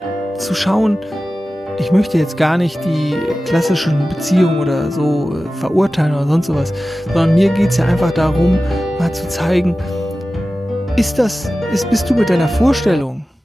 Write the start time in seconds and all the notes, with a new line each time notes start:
Already playing: G3 F4
0.04 G2 D4
0.38 G3 D4
0.58 G2
1.12 G2 G4
1.46 D4
1.66 G2
2.00 B3
2.20 C3 C5
2.55 G4
2.74 C3 D5
2.94 C5
3.12 A#4
3.28 C3 C5
3.47 A#4
3.62 E4 G4
3.82 C3 D4
4.00 G4
4.17 D4 E4
4.36 C3 E4
4.71 G3
4.91 C3
5.45 C3
5.80 G4
5.99 C3
6.34 E4
6.53 G1 G2 G4
7.06 A1 G2 D5
7.28 D5
7.46 A#4
7.61 B1 G2 D5
7.81 A#4
7.95 B3 G4, muted upright bass stroke
8.15 C2 G2 D4
8.35 G4
8.50 B3 D4
8.69 D2 G2 G4
9.04 D4
9.24 E2 G2
9.79 F2 G2 G4
10.14 D4
10.34 G2
10.69 B3
10.88 D2 D3 D5
11.24 D5
11.42 F#2 D3 D5
11.62 A#4
11.81 F4
11.97 E2 D3 D5
12.17 A#4
12.32 D4 F4
12.51 D2 D3 D5
12.71 A#4
12.87 D4 G4